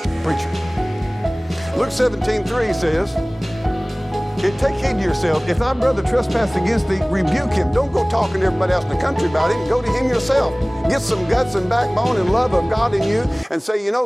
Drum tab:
CC |x---------------|--------------x-|--------------x-|----------------|
HH |--x-x-x-x-x-x-o-|x-x-x-x-x-x-x---|x-x-x-x-x-x-x---|x-x-x-x-x-x-----|
SD |----o-------o---|----o-------o---|----o---o---o---|----o---o---o---|
T1 |----------------|----------------|----------------|-------------o--|
T2 |----------------|----------------|----------------|--------------o-|
FT |----------------|----------------|----------------|---------------o|
BD |o-----o-o-o-----|--o-----o-o---o-|------o-o-o---o-|--o-----o-o-----|

CC |----------------|----------------|----------------|
HH |x-x-x-x-x-x-x-o-|x-x-x-x-x-x-x-o-|x-x-x-x-x-x-x-o-|
SD |----o---o---o---|----o---o---o---|----o-------o---|
T1 |----------------|----------------|----------------|
T2 |----------------|----------------|----------------|
FT |----------------|----------------|----------------|
BD |o-----o-o-o-----|--o-----o-o---o-|------o-o-o---o-|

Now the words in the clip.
preacher. Luke 17, 3 says, it, Take heed to yourself. If thy brother trespass against thee, rebuke him. Don't go talking to everybody else in the country about him. Go to him yourself. Get some guts and backbone and love of God in you and say, you know